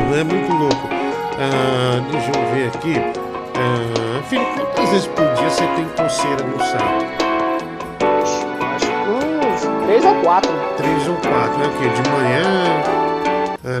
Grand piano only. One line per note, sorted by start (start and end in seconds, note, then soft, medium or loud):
0.00 0.44 F3 medium
0.00 0.44 F#3 medium
0.00 0.44 G#3 soft
0.00 0.44 C#4 soft
0.00 0.53 F#5 medium
0.50 1.13 A#5 loud
1.12 3.11 A#4 medium
1.51 3.10 G#3 medium
1.51 3.10 A#3 soft
1.51 3.11 F4 medium
3.14 4.72 A#3 medium
3.14 4.73 C4 soft
3.14 4.73 F#4 medium
4.36 4.55 C5 medium
4.57 5.19 C#5 medium
4.77 6.35 D#3 soft
4.77 6.35 B3 medium
4.77 6.35 F4 medium
5.18 6.01 D#5 loud
5.98 6.55 E5 loud
6.39 7.96 C4 medium
6.39 7.97 E4 medium
6.39 7.97 F#4 medium
6.60 7.77 F#5 loud
8.00 9.59 G3 medium
8.00 9.59 B3 medium
8.00 9.59 D4 medium
8.00 9.60 F#4 medium
8.00 9.60 A4 medium
9.61 11.20 G3 medium
9.61 11.20 A3 medium
9.61 11.21 C#4 medium
9.61 10.42 E4 medium
9.61 10.42 A4 medium
10.42 10.62 F#4 medium
10.42 10.62 B4 medium
10.63 11.02 G4 medium
10.63 11.02 C#5 medium
11.04 11.43 E4 medium
11.04 11.30 A4 medium
11.22 12.81 F#3 medium
11.22 12.82 A3 medium
11.22 12.82 C4 medium
11.22 12.82 D4 medium
11.22 11.31 G4 medium
11.32 11.67 A4 medium
12.05 12.24 A4 medium
12.05 12.24 D5 medium
12.24 12.44 B4 medium
12.24 12.44 E5 medium
12.44 12.64 C5 medium
12.44 12.64 F#5 medium
12.65 12.91 A4 medium
12.65 13.03 D5 medium
12.83 13.56 D4 medium
12.83 13.56 E4 medium
12.83 13.56 F#4 medium
12.83 13.56 G4 medium
12.83 12.92 G#4 medium
12.92 13.56 A4 medium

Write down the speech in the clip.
né? Muito louco. Ah, deixa eu ver aqui. Ah, filho, quantas vezes por dia você tem coceira no saco? Ixi, mano, eu acho que uns três ou quatro. Três ou quatro. É o quê? De manhã, é,